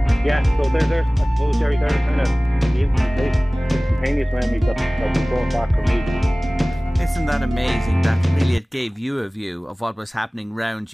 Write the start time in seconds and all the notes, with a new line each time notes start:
Already playing: A#1 F5
0.06 C#3 F3 A#3, kick, closed hi-hat
0.11 C4
0.28 F4, snare
0.44 A#4 A5, kick, closed hi-hat
0.64 C4, closed hi-hat
0.80 snare, closed hi-hat
1.17 A5, kick, closed hi-hat
1.36 closed hi-hat
1.53 A#3, closed hi-hat
1.72 F4 F5
1.86 A#1 C#3 F3 A#3 A#4, closed hi-hat
1.91 C4, snare
2.08 C4
2.25 closed hi-hat
2.61 snare, closed hi-hat
2.81 kick
2.94 F1 C3 F3 A3, kick, closed hi-hat
2.98 A3 C4 D#5
3.17 F4, snare
3.33 A4, kick, closed hi-hat
3.53 C4 C5
3.70 snare, closed hi-hat
3.89 kick
4.06 D#5, closed hi-hat
4.42 A3, closed hi-hat
4.62 F4 D#5, kick
4.76 D#1 C3 F3 A4, closed hi-hat
4.80 A3 C4
4.98 C4
5.14 C5, snare, closed hi-hat
5.36 snare
5.50 closed hi-hat
5.70 D#5, kick
5.84 C3 F3 A3, kick, closed hi-hat
5.90 C4
6.06 F4, snare
6.23 A4 F5, kick, closed hi-hat
6.42 C4, closed hi-hat
6.59 snare, closed hi-hat
6.95 F5, kick, closed hi-hat
7.15 closed hi-hat
7.31 A3, closed hi-hat
7.51 F4 F5
7.64 C3 F3 A3 A4, closed hi-hat
7.69 C4, snare
7.87 F2 C4
8.03 snare, closed hi-hat
8.23 snare, closed hi-hat
8.40 snare, closed hi-hat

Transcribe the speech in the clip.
Yeah, so there, there's I suppose Jerry, they're the kind of the instantaneous instantaneous memories that, that were brought back for me. Isn't that amazing that really it gave you a view of what was happening round